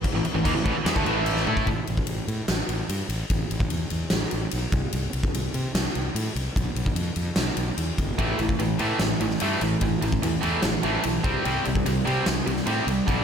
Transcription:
0.04 kick, crash
0.14 A1 A2 E3
0.24 muted overdriven electric guitar stroke, muted fingered electric bass stroke, muted distorted electric guitar stroke, crash
0.35 A1 A2 E3
0.44 D#2 D#3 A#3, kick, crash
0.55 A1 A2 E3
0.65 A1 A2 E3, kick, crash
0.74 muted overdriven electric guitar stroke, muted fingered electric bass stroke, muted distorted electric guitar stroke
0.85 E2 E3 B3, snare, crash
0.95 D2 D3 A3, kick
1.05 A1 A2 E3 A3, crash
1.26 crash
1.36 snare
1.46 A2 A3 E4 A4, high tom
1.57 kick
1.67 A1, kick, ride
1.87 A1, ride
1.97 kick
2.07 A1, ride
2.28 A2, ride
2.48 A1, snare, ride
2.69 A1, ride
2.89 G2, ride
3.09 A1, ride
3.30 A1, kick, ride
3.50 A1, ride
3.60 kick
3.70 E2, ride
3.90 E2, ride
4.10 A1, snare, ride
4.31 A1, ride
4.51 B1, ride
4.72 C2, kick, ride
4.92 C2, ride
5.13 C2, ride
5.23 kick
5.34 C2, ride
5.54 C3, ride
5.74 C2, snare, ride
5.95 C2, ride
6.15 A2, ride
6.35 C2, ride
6.56 B1, kick, ride
6.75 B1, ride
6.86 kick
6.95 F2, ride
7.16 F2, ride
7.36 B1, snare, ride
7.57 B1, ride
7.78 E2, ride
7.98 G1, kick, ride
8.19 A1 A2 E3 A3, kick, ride
8.39 A1 A2 E3, ride
8.49 kick
8.59 A1 A2 E3, ride
8.78 A2 E3 A3, ride
8.99 A1 A2 E3, snare, ride
9.20 A1 A2 E3, ride
9.30 snare
9.40 G2 A2 E3 A3, ride
9.61 A1 A2 E3, ride
9.81 A1 A2 E3, kick, ride
10.02 A1 A2 E3, ride
10.12 kick
10.23 E2 A2 E3, ride
10.43 E2 A2 E3 A3, ride
10.63 A1 A2 E3, snare, ride
10.83 A1 A2 E3 A3, ride
11.03 B1 A2 E3, ride
11.24 C2 C3 G3 C4, kick, ride
11.44 C2 C3 G3 C4, ride
11.65 C2 C3 G3, ride
11.75 kick
11.86 C2 C3 G3, ride
12.05 C3 G3 C4, ride
12.26 C2 C3 G3, snare, ride
12.46 C2 C3 G3, ride
12.57 snare
12.66 A2 C3 G3 C4, ride
12.87 C2 C3 G3, ride
13.07 B1 G2 D3 G3, kick, ride

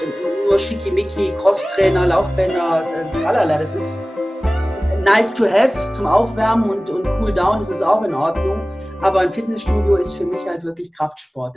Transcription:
Already playing: D#4 G#4 C5
0.24 D#4 G#4 C5
0.50 D#2 D#4 G#4 C5
1.16 D#4 G#4 C5
1.57 D5 F5
1.81 C2 C4 E4 G4 C5 F5
1.94 E5
2.20 C2
2.47 C4 E4 G4 C5 E5 G5
2.85 C4 E4 C5
3.12 G2 C4 E4 G4 C5 E5
3.77 C4 E4 G4 C5
4.16 C4 E4 C5
4.43 D2 C4 F#4 A4 D5 F#5
4.82 D2
5.08 C4 F#4 A4 D5
5.48 C4 F#4 D5
5.74 A1 C4 F#4 A4 D5
6.39 C4 F#4 A4 D5
7.04 G1 D4 G4 C5 D5
7.43 G1
7.70 D4 G4 C5 D5
8.09 D4 G4 D5
8.35 D2 D4 G4 C5 D5
9.00 D4 G4 C5 D5
9.66 D2 D4 F#4 A4 C5
10.06 D2
10.31 D4 F#4 A4 C5

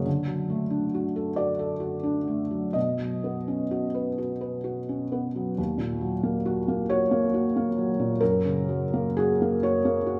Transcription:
0.05 D3
0.27 F#3
0.50 A3
0.70 D4
0.94 F#4
1.16 A4
1.36 F#4 D5
1.59 A4
1.80 F#4
2.03 D4
2.27 A3
2.51 F#3
2.73 B2 D#5
2.98 F#3
3.24 B3
3.48 C#4
3.71 F#4
3.94 B4
4.18 F#4
4.41 B4
4.64 F#4
4.89 C#4
5.12 B3
5.36 F#3
5.58 D#2
5.78 A#2
6.01 F#3
6.23 A#3
6.46 F#4
6.68 A#3
6.90 F#4 C#5
7.11 A#3
7.34 F#4
7.56 A#3
7.78 F#3
8.00 A#2
8.20 F#2 A#4
8.45 C#3
8.69 F#3
8.94 A#3
9.17 F#4 G#4
9.42 A#3
9.63 F#4 C#5
9.85 A#3
10.07 F#4

